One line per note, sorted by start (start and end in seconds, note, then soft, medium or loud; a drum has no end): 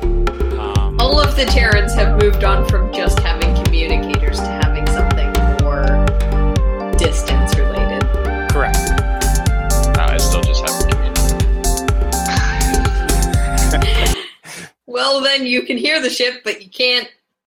0.02 0.27 D1 loud
0.02 0.15 F4 medium
0.02 djembe tone medium
0.27 0.34 C5 medium
0.27 cross-stick loud
0.27 djembe tone medium
0.40 djembe bass loud
0.51 0.63 G4 medium
0.51 djembe tone medium
0.64 0.74 G4 medium
0.75 1.05 G1 loud
0.75 8.46 G3 medium
0.75 8.46 D4 medium
0.75 0.87 G4 medium
0.75 8.46 A#4 medium
0.75 14.14 A5 medium
0.75 kick loud
0.99 1.12 F5 medium
0.99 djembe slap medium
1.12 1.20 F1 loud
1.12 djembe bass loud
1.24 1.32 G1 medium
1.24 1.36 D5 medium
1.24 kick loud
1.24 cross-stick loud
1.48 1.64 A#1 medium
1.48 1.60 G5 loud
1.48 djembe slap loud
1.48 djembe tone medium
1.72 2.62 G1 medium
1.72 1.79 A#4 medium
1.72 1.95 F5 loud
1.72 kick loud
1.96 2.05 D5 loud
1.96 2.08 G5 medium
2.04 2.13 F5 medium
2.11 2.44 D5 loud
2.20 2.32 G4 medium
2.20 kick loud
2.20 cross-stick loud
2.20 djembe tone medium
2.33 djembe slap medium
2.44 2.90 C5 loud
2.44 2.57 F5 medium
2.44 djembe tone medium
2.69 2.81 D5 medium
2.69 kick loud
2.93 3.62 D5 loud
2.93 3.05 G5 medium
3.06 3.13 F1 loud
3.06 djembe bass medium
3.17 3.25 G1 medium
3.17 3.24 A#4 medium
3.17 kick loud
3.17 cross-stick loud
3.42 3.57 A#1 medium
3.42 3.53 G5 medium
3.42 djembe slap medium
3.42 djembe tone medium
3.65 3.78 G4 medium
3.65 kick loud
3.65 djembe slap loud
3.89 3.98 F1 medium
3.89 4.02 F5 medium
3.89 djembe tone medium
4.14 4.27 D5 medium
4.14 kick loud
4.14 cross-stick loud
4.14 djembe tone loud
4.27 djembe bass medium
4.38 5.61 F5 loud
4.38 4.50 G5 loud
4.38 djembe tone medium
4.62 4.92 G1 loud
4.62 4.70 A#4 medium
4.62 kick loud
4.87 4.99 G5 medium
4.87 djembe slap medium
4.99 5.07 F1 loud
4.99 djembe bass medium
5.11 5.19 G1 medium
5.11 5.23 G4 medium
5.11 kick loud
5.11 cross-stick loud
5.34 5.51 A#1 medium
5.34 5.47 F5 medium
5.34 djembe slap loud
5.34 djembe tone medium
5.59 6.49 G1 loud
5.59 6.31 D5 loud
5.59 5.72 D5 medium
5.59 kick loud
5.84 5.95 G5 loud
6.08 6.15 A#4 medium
6.08 kick loud
6.08 cross-stick loud
6.08 djembe tone medium
6.20 djembe slap medium
6.32 6.58 D5 medium
6.32 6.44 G5 medium
6.32 djembe tone medium
6.56 6.68 G4 medium
6.56 6.80 C5 loud
6.56 kick loud
6.80 8.27 D5 loud
6.80 6.93 F5 medium
6.93 7.00 F1 loud
6.93 djembe bass medium
7.04 7.12 G1 medium
7.04 7.17 D5 medium
7.04 kick loud
7.04 cross-stick loud
7.28 7.44 A#1 medium
7.28 7.40 G5 medium
7.28 djembe slap medium
7.28 djembe tone medium
7.52 7.60 A#4 medium
7.52 kick loud
7.52 djembe slap loud
7.77 7.85 F1 loud
7.77 7.89 G5 medium
7.77 djembe tone medium
8.01 8.13 G4 medium
8.01 kick loud
8.01 cross-stick loud
8.01 djembe tone medium
8.14 djembe bass medium
8.25 8.38 F5 medium
8.25 9.46 G5 loud
8.25 djembe tone medium
8.50 8.79 G1 medium
8.50 14.14 F3 medium
8.50 14.14 C4 medium
8.50 8.61 G4 medium
8.50 12.33 G4 medium
8.50 kick loud
8.50 closed hi-hat soft
8.74 8.86 F5 medium
8.74 open hi-hat medium
8.74 djembe slap medium
8.87 8.94 F1 loud
8.87 closed hi-hat medium
8.87 djembe bass medium
8.98 9.06 G1 medium
8.98 9.10 D5 medium
8.98 kick loud
8.98 cross-stick loud
8.98 closed hi-hat soft
9.21 9.38 G1 medium
9.21 9.34 G5 loud
9.21 open hi-hat medium
9.21 djembe slap loud
9.21 djembe tone medium
9.35 closed hi-hat medium
9.46 10.36 G1 medium
9.46 9.53 A4 medium
9.46 9.69 F5 loud
9.46 kick loud
9.46 closed hi-hat soft
9.70 10.21 D5 loud
9.70 9.82 G5 medium
9.70 open hi-hat medium
9.83 closed hi-hat medium
9.94 10.06 G4 medium
9.94 kick loud
9.94 cross-stick loud
9.94 closed hi-hat soft
9.94 djembe tone medium
10.08 djembe slap medium
10.19 10.67 C5 loud
10.19 10.31 F5 medium
10.19 open hi-hat medium
10.19 djembe tone medium
10.32 closed hi-hat soft
10.43 10.56 D5 medium
10.43 kick loud
10.43 closed hi-hat soft
10.67 11.36 D5 loud
10.67 10.79 G5 medium
10.67 open hi-hat medium
10.80 10.87 F1 loud
10.80 closed hi-hat medium
10.80 djembe bass medium
10.92 11.00 G1 medium
10.92 10.99 A4 medium
10.92 kick loud
10.92 cross-stick loud
10.92 closed hi-hat soft
11.16 11.31 G1 medium
11.16 11.28 G5 medium
11.16 open hi-hat medium
11.16 djembe slap loud
11.16 djembe tone medium
11.29 closed hi-hat medium
11.40 11.52 G4 medium
11.40 kick loud
11.40 closed hi-hat soft
11.40 djembe slap medium
11.64 11.72 F1 loud
11.64 11.77 F5 medium
11.64 open hi-hat medium
11.64 djembe tone medium
11.77 closed hi-hat medium
11.88 12.01 D5 medium
11.88 kick loud
11.88 cross-stick loud
11.88 closed hi-hat soft
11.88 djembe tone medium
12.01 djembe bass medium
12.12 13.29 G5 loud
12.12 12.24 G5 loud
12.12 open hi-hat medium
12.12 djembe tone medium
12.26 closed hi-hat medium
12.37 12.66 G1 loud
12.37 14.14 F4 medium
12.37 12.44 A4 medium
12.37 kick loud
12.37 closed hi-hat soft
12.61 12.73 G5 medium
12.61 open hi-hat medium
12.61 djembe slap medium
12.74 12.81 F1 loud
12.74 closed hi-hat medium
12.74 djembe bass medium
12.85 12.93 G1 medium
12.85 12.97 G4 medium
12.85 kick loud
12.85 cross-stick loud
12.85 closed hi-hat soft
13.09 13.25 G1 medium
13.09 13.22 F5 medium
13.09 open hi-hat medium
13.09 djembe slap loud
13.09 djembe tone medium
13.22 closed hi-hat medium
13.33 14.14 G1 medium
13.33 13.46 D5 medium
13.33 13.56 F5 loud
13.33 kick loud
13.33 closed hi-hat soft
13.57 14.07 F5 loud
13.57 13.69 G5 loud
13.57 open hi-hat medium
13.71 closed hi-hat medium
13.82 kick loud
13.82 cross-stick loud
13.82 closed hi-hat soft
13.82 djembe tone medium
13.95 djembe slap medium
14.06 14.14 G5 loud
14.06 14.14 G5 medium
14.06 open hi-hat medium
14.06 djembe tone medium